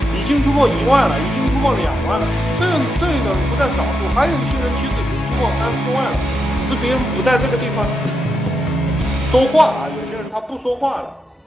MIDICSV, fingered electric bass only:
0, 0, Header, 1, 2, 480
1, 0, Start_track
1, 0, Key_signature, 4, "minor"
1, 0, Tempo, 728155
1, 10, Time_signature, 4, 2, 24, 8
1, 1450, Tempo, 765306
1, 2890, Tempo, 818554
1, 3850, Tempo, 845070
1, 6219, End_track
2, 0, Start_track
2, 0, Title_t, "Fingered electric bass"
2, 0, Program_c, 0, 33
2, 18, Note_on_c, 0, 33, 78
2, 193, Note_off_c, 0, 33, 0
2, 257, Note_on_c, 0, 33, 85
2, 432, Note_off_c, 0, 33, 0
2, 485, Note_on_c, 0, 33, 80
2, 844, Note_off_c, 0, 33, 0
2, 974, Note_on_c, 0, 33, 86
2, 1152, Note_off_c, 0, 33, 0
2, 1215, Note_on_c, 0, 28, 74
2, 1395, Note_off_c, 0, 28, 0
2, 1457, Note_on_c, 0, 33, 80
2, 1630, Note_off_c, 0, 33, 0
2, 1691, Note_on_c, 0, 45, 82
2, 1865, Note_off_c, 0, 45, 0
2, 1931, Note_on_c, 0, 37, 81
2, 2106, Note_off_c, 0, 37, 0
2, 2168, Note_on_c, 0, 37, 79
2, 2345, Note_off_c, 0, 37, 0
2, 2409, Note_on_c, 0, 37, 81
2, 2774, Note_off_c, 0, 37, 0
2, 2900, Note_on_c, 0, 37, 80
2, 3072, Note_off_c, 0, 37, 0
2, 3133, Note_on_c, 0, 32, 71
2, 3309, Note_off_c, 0, 32, 0
2, 3370, Note_on_c, 0, 37, 72
2, 3549, Note_off_c, 0, 37, 0
2, 3609, Note_on_c, 0, 49, 71
2, 3792, Note_off_c, 0, 49, 0
2, 3859, Note_on_c, 0, 37, 73
2, 5407, Note_off_c, 0, 37, 0
2, 5485, Note_on_c, 0, 37, 88
2, 5685, Note_off_c, 0, 37, 0
2, 6219, End_track
0, 0, End_of_file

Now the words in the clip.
已经突破一万了，已经突破两万了，这这一的人不在少数，还有一些人其实已经突破三四万了，只是别人不在这个地方说话啊，有些人他不说话了，